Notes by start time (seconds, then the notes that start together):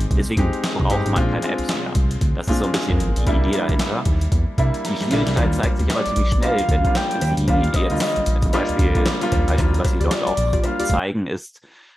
Already playing: G#3 C4 D#4 G4
0.00 closed hi-hat
0.11 C2, kick, closed hi-hat
0.37 F2 G#3 C4 D#4 G4, kick, closed hi-hat
0.53 closed hi-hat
0.64 snare, clap, closed hi-hat
0.80 C2, kick
0.90 G1 G#3 C4 D#4 G4, closed hi-hat
1.06 G#1, closed hi-hat
1.16 A#1 G#3 C4 D4 F4, kick, closed hi-hat
1.42 G#3 C4 D4 F4, closed hi-hat
1.58 C2, closed hi-hat
1.69 snare, clap, closed hi-hat
1.95 C2, kick, closed hi-hat
2.11 closed hi-hat
2.21 D2, kick, closed hi-hat
2.48 A#2 G#3 C4 D4 F4, kick, closed hi-hat
2.64 closed hi-hat
2.74 D4 G#4, snare, clap, closed hi-hat
2.90 F2 F4 A#4, kick
3.00 G#1, closed hi-hat
3.16 A#1 G#4 D5, closed hi-hat
3.27 C2 G3 A#3 D4 E4, kick, closed hi-hat
3.53 G3 A#3 D4 E4, closed hi-hat
3.69 D#2, kick, closed hi-hat
3.79 snare, clap, closed hi-hat
4.05 D#2, kick, closed hi-hat
4.21 closed hi-hat
4.32 E2, kick, closed hi-hat
4.58 C3 G3 A#3 D4 E4 E5, kick, closed hi-hat
4.74 closed hi-hat
4.85 A#5, snare, closed hi-hat
5.01 G2, snare
5.11 A#1 G3 A#3 D4 E4, snare, closed hi-hat
5.27 C2, snare, closed hi-hat
5.37 D#2 F#3 A#3 D4 F4, kick, closed hi-hat, cowbell
5.44 G3
5.53 closed hi-hat
5.63 kick, closed hi-hat, cowbell
5.79 D2, closed hi-hat
5.90 D5, snare, clap, closed hi-hat, cowbell
6.06 A#1, closed hi-hat
6.16 A#1, closed hi-hat
6.32 kick, closed hi-hat
6.43 G3 A#3 D4 F4 F5, closed hi-hat, cowbell
6.58 D2, closed hi-hat
6.69 D2, kick, closed hi-hat
6.85 G3 A#3 D4 F4, kick, closed hi-hat
6.95 G5, snare, clap, closed hi-hat, cowbell
7.11 closed hi-hat
7.21 D#2 G5, closed hi-hat, cowbell
7.37 D2, closed hi-hat
7.48 D#2 G3 A#3 D4 F4 F5, kick, closed hi-hat, cowbell
7.64 closed hi-hat
7.74 D#5, kick, closed hi-hat, cowbell
7.90 D2 D3 G3 A#3 F4, closed hi-hat
8.00 snare, clap, closed hi-hat, cowbell
8.16 A#1, closed hi-hat
8.26 A#1, closed hi-hat
8.42 kick, closed hi-hat
8.53 G3 A#3 D4 F4, closed hi-hat, cowbell
8.69 D2, closed hi-hat
8.79 D2, kick, closed hi-hat
8.95 G3 A#3 D4 F4, kick, closed hi-hat
9.06 snare, clap, closed hi-hat, cowbell
9.21 G3 A#3 D4 F4, closed hi-hat
9.32 D#2, kick, closed hi-hat, cowbell
9.48 D2, closed hi-hat
9.58 D#2 F#3 A#3 D4 F4, kick, closed hi-hat, cowbell
9.65 G3
9.74 closed hi-hat
9.85 kick, closed hi-hat, cowbell
10.00 D2 F4 G4 D5, closed hi-hat
10.07 F4 G4 C#5, closed hi-hat
10.11 D5, snare, clap, cowbell
10.27 A#1, closed hi-hat
10.37 A#1, closed hi-hat
10.53 F4 G4 D5, kick, closed hi-hat
10.64 G3 A#3 D4 F4 F5, closed hi-hat, cowbell
10.79 D2 F4 G4 D5, closed hi-hat
10.90 D2, kick, closed hi-hat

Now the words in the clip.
Mhm. Deswegen brauche man keine Apps mehr. Das ist so ein bisschen die Idee dahinter. Die Schwierigkeit zeigt sich aber ziemlich schnell, wenn Sie jetzt zum Beispiel, Beispiel, was Sie dort auch zeigen, ist,